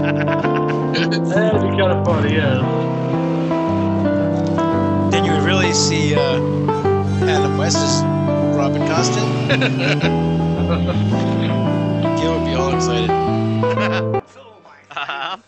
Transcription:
0.00 0.41 G2 medium
0.00 0.42 D3 medium
0.00 0.42 B3 soft
0.00 0.44 D4 medium
0.00 0.26 E4 loud
0.28 0.44 E4 medium
0.43 0.96 D3 medium
0.43 1.48 A3 soft
0.43 0.81 C4 soft
0.43 1.50 F4 medium
0.82 1.49 C4 soft
0.97 1.34 E3 medium
1.36 1.51 F3 medium
1.52 2.58 G2 medium
1.52 2.60 D3 soft
1.52 2.58 B3 medium
1.52 2.59 D4 medium
1.52 1.90 F4 medium
1.90 2.63 G4 soft
2.06 2.43 A2 medium
2.43 2.59 B2 soft
2.61 3.14 C3 medium
2.61 3.12 E3 soft
2.61 4.73 A#3 soft
2.61 3.12 C4 soft
2.61 3.50 E4 soft
3.13 4.19 E3 medium
3.13 4.04 C4 medium
3.51 4.57 E4 medium
3.67 4.71 G2 medium
4.05 4.73 D4 medium
4.20 4.71 E3 medium
4.58 5.10 E4 loud
4.72 6.81 G2 medium
4.72 5.24 D3 soft
4.72 8.24 B3 soft
4.72 7.21 D4 soft
5.12 5.27 G4 medium
5.25 5.77 D3 medium
5.25 5.63 G4 medium
5.64 6.16 A4 medium
5.79 6.31 D3 medium
6.17 6.68 B4 loud
6.32 7.37 D3 medium
6.68 6.84 A4 loud
6.83 8.93 G2 medium
6.83 7.01 G4 medium
7.21 7.37 F#4 medium
7.36 7.88 D3 medium
7.36 7.73 G4 medium
7.75 8.80 E4 medium
7.89 8.41 D3 medium
8.28 8.96 D4 medium
8.42 8.95 D3 medium
8.81 8.90 E4 medium
8.96 9.49 B2 medium
8.96 9.84 D3 soft
8.96 10.01 A3 soft
8.96 10.02 D4 soft
8.96 10.03 F#4 medium
9.50 9.86 C3 medium
9.86 10.02 D3 medium
10.02 10.56 E2 medium
10.02 11.12 E3 medium
10.02 11.10 B3 medium
10.02 11.10 D4 soft
10.02 10.39 G#4 medium
10.40 11.09 G#4 soft
10.57 10.94 F2 medium
10.94 11.11 G#2 soft
11.11 12.19 A2 medium
11.11 11.64 E3 soft
11.11 14.20 G3 soft
11.11 11.66 C4 soft
11.11 11.49 E4 soft
11.50 12.04 E4 soft
11.64 12.72 E3 medium
11.64 12.56 D4 medium
12.05 12.57 E4 medium
12.19 13.26 E2 medium
12.58 12.72 F#4 medium
12.73 13.24 E3 medium
12.73 13.08 F#4 medium
13.09 13.62 G4 loud
13.27 14.20 A2 medium
13.27 14.14 E4 soft
13.63 13.77 B4 loud
13.77 14.20 A3 medium
13.77 14.20 C5 medium
14.14 14.20 G4 medium

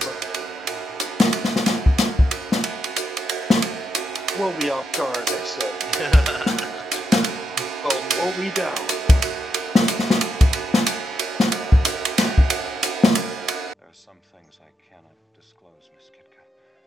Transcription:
0.01 hi-hat pedal soft
0.01 ride soft
0.22 ride soft
0.34 ride soft
0.67 ride soft
1.00 hi-hat pedal soft
1.00 ride soft
1.20 snare soft
1.20 ride soft
1.33 ride soft
1.45 snare soft
1.56 snare soft
1.66 snare soft
1.66 ride soft
1.86 kick soft
1.98 snare soft
1.98 hi-hat pedal soft
1.98 ride soft
2.19 kick soft
2.31 ride soft
2.52 snare soft
2.64 ride soft
2.84 ride soft
2.96 hi-hat pedal soft
2.96 ride soft
3.17 ride soft
3.29 ride soft
3.50 snare soft
3.62 ride soft
3.95 hi-hat pedal soft
3.95 ride medium
4.15 ride soft
4.28 ride soft
4.61 ride soft
4.94 hi-hat pedal soft
4.94 ride soft
5.14 ride soft
5.27 hi-hat pedal medium
5.27 ride medium
5.60 ride soft
5.81 ride soft
5.93 hi-hat pedal soft
5.93 ride medium
6.13 kick medium
6.13 ride soft
6.26 ride soft
6.46 snare soft
6.58 ride soft
6.91 hi-hat pedal soft
6.91 ride soft
7.12 snare soft
7.12 ride soft
7.24 ride soft
7.57 ride medium
7.90 hi-hat pedal soft
7.90 ride medium
8.10 ride medium
8.56 ride soft
8.76 ride soft
8.89 hi-hat pedal soft
8.89 ride medium
9.09 kick medium
9.09 ride soft
9.22 ride medium
9.54 ride medium
9.75 snare medium
9.88 hi-hat pedal medium
9.88 ride medium
9.99 snare soft
10.10 snare soft
10.21 ride medium
10.41 kick medium
10.41 ride soft
10.53 ride medium
10.74 snare soft
10.86 hi-hat pedal soft
10.86 ride medium
11.19 ride medium
11.40 snare soft
11.52 ride medium
11.72 kick medium
11.85 hi-hat pedal soft
11.85 ride medium
12.05 ride soft
12.18 snare soft
12.18 ride medium
12.38 kick soft
12.50 ride medium
12.83 hi-hat pedal soft
12.83 ride medium
13.04 snare medium
13.15 ride medium
13.48 ride medium

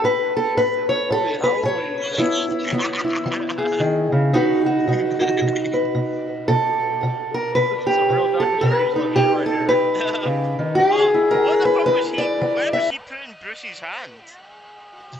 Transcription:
0.04 0.53 A2 medium
0.04 0.36 B4 loud
0.37 0.57 A4 medium
0.57 1.07 A2 medium
0.57 0.89 B4 loud
0.89 1.11 C#5 medium
1.10 1.60 A2 medium
1.10 1.28 A4 loud
1.44 1.56 B4 medium
1.63 2.14 A2 medium
1.63 3.26 C#5 medium
2.18 2.68 E3 medium
2.18 2.73 B3 medium
2.18 2.50 E4 medium
2.51 3.03 E4 soft
2.72 3.22 E3 medium
2.72 4.33 B3 soft
3.04 4.31 E4 soft
3.26 3.75 E3 medium
3.58 4.33 G#4 soft
3.80 4.12 D#3 medium
4.12 4.34 C#3 medium
4.33 4.83 B2 medium
4.33 4.88 D#4 medium
4.33 4.66 F#4 medium
4.33 5.73 B4 medium
4.66 5.21 F#4 medium
4.88 5.37 B2 medium
4.88 6.51 D#4 medium
5.21 7.86 F#4 medium
5.41 5.91 B2 medium
5.74 6.48 B4 medium
5.95 6.44 B2 medium
6.48 6.98 B2 medium
6.48 7.34 A4 medium
7.03 7.52 B2 medium
7.34 7.55 A#4 medium
7.55 8.06 B2 medium
7.55 7.71 B4 medium
7.87 8.41 G4 medium
8.10 8.60 B2 medium
8.40 8.61 A4 medium
8.61 9.13 B2 medium
8.61 9.46 B4 medium
8.96 10.77 D#4 soft
9.16 9.67 B2 medium
9.16 9.32 G4 medium
9.46 9.68 A4 medium
9.69 10.21 B2 medium
9.69 10.75 B4 loud
10.25 10.58 C#3 medium
10.59 10.80 D#3 medium
10.75 10.96 G4 medium
10.80 11.29 E3 medium
10.96 11.85 G#4 medium
11.14 12.90 E4 medium
11.31 11.84 E3 medium
11.31 11.65 A#4 medium
11.65 11.85 B4 medium
11.86 12.38 E3 medium
11.86 12.02 B4 loud
12.18 12.73 D5 loud
12.41 12.90 E3 medium
12.73 12.90 E5 medium

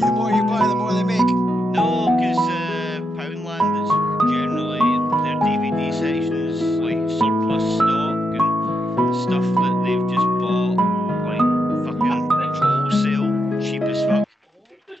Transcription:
0.00 0.58 B2 medium
0.00 0.36 A3 soft
0.00 0.32 G#5 medium
0.30 0.65 G#3 soft
0.30 0.62 A5 medium
0.59 1.82 B2 medium
0.59 1.18 B5 loud
0.89 1.82 F#3 soft
1.18 2.07 B3 medium
1.18 1.80 B5 medium
1.48 1.84 D#4 medium
1.78 3.65 E3 medium
1.78 2.05 G#5 medium
2.07 4.22 B3 soft
2.07 2.38 F#5 medium
2.37 3.98 E4 soft
2.37 3.26 B5 medium
2.68 4.96 G#4 soft
3.60 5.41 G#2 medium
3.60 3.91 B5 medium
3.90 5.10 D#3 soft
3.90 4.18 C#6 medium
4.20 4.81 B3 medium
4.20 4.83 D#6 loud
4.52 5.77 D#4 medium
4.81 7.92 B3 medium
4.81 5.12 C#6 medium
5.12 5.46 D#3 soft
5.12 5.43 B5 medium
5.41 7.24 G#2 medium
5.41 6.86 G#5 medium
5.71 6.89 E3 medium
6.01 6.60 E4 soft
6.31 7.26 G#4 medium
6.60 8.08 E4 medium
6.90 7.24 E3 medium
7.20 9.02 A2 medium
7.20 7.75 B5 medium
7.49 8.67 E3 medium
7.79 8.38 C#4 medium
7.79 8.34 E6 loud
8.08 9.63 E4 medium
8.38 11.28 C#4 soft
8.38 9.00 C#6 medium
8.68 9.02 E3 soft
8.97 10.83 B2 medium
8.97 9.55 B5 medium
9.27 10.47 F#3 medium
9.57 10.17 D#4 medium
9.57 10.19 B5 medium
9.87 12.31 F#4 soft
10.17 11.69 D#4 soft
10.17 10.60 C#6 medium
10.48 10.83 F#3 soft
10.78 12.65 G#2 medium
10.78 11.41 B5 medium
11.09 12.31 D#3 soft
11.39 12.01 B3 soft
11.39 12.02 D#6 medium
11.70 13.28 D#4 medium
12.01 14.24 B3 soft
12.01 12.32 B5 medium
12.30 12.65 D#3 soft
12.30 12.61 D#6 medium
12.61 14.24 C#3 medium
12.61 14.06 E6 medium
12.91 14.09 G#3 medium
13.22 13.80 E4 soft
13.51 14.24 G#4 medium
13.81 14.24 E4 medium
13.81 14.24 D#5 medium
14.10 14.24 G#3 medium
14.10 14.24 G#5 medium

